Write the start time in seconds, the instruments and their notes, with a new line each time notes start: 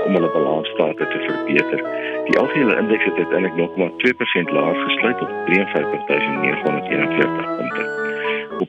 Already playing: french horn A4, oboe D#5
0.19 bassoon A2, french horn A4, oboe C#5, flute C#5
0.46 clarinet E4, french horn F#4
0.73 clarinet E4, french horn E4
1.01 bassoon B2, clarinet E4, oboe G#4, flute G#4
1.28 oboe A4, flute A4
1.57 oboe B4, flute B4
1.84 bassoon B2, clarinet D#4, french horn A4, oboe E5, flute E5
2.13 oboe D#5, flute D#5
2.28 flute C#5, oboe C#5
2.43 oboe B4, flute B4
2.72 bassoon E2, clarinet E4, oboe G#4, flute G#4, french horn G#4
4.17 flute B5
4.45 bassoon C#3, french horn C#4, clarinet C#5, oboe C#5, flute C#6
5.00 bassoon F#2, french horn F#3, clarinet F#4, oboe F#4, flute F#5
5.27 bassoon G#2, french horn G#3, clarinet G#4, oboe G#4, flute G#5
5.81 bassoon G#2, french horn G#3, clarinet G#4, oboe G#4, flute G#5
6.08 bassoon A2, french horn A3, clarinet A4, oboe A4, flute A5
6.36 bassoon F#2, french horn F#3, clarinet F#4, oboe F#4, flute F#5
6.49 bassoon G#2, french horn G#3, clarinet G#4, oboe G#4, flute G#5
6.61 bassoon F#2, french horn F#3, clarinet F#4, oboe F#4, flute F#5
6.89 bassoon E2, french horn E3, oboe E4, clarinet E4, flute E5
7.43 bassoon E3, french horn E4, oboe E5, clarinet E5, flute E6
7.70 bassoon D3, french horn A3, clarinet A4, oboe D5, flute F#6
7.97 french horn A3, clarinet A4, oboe D5
8.24 french horn A3, clarinet A4, oboe D5, flute B5
8.50 bassoon E2, french horn A3, clarinet G4, oboe C#5, flute C#6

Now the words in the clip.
om hulle balansstate te verbeter. Die algehele indeks het uiteindelik 0,2% laer gesluit op 53941 punte. Op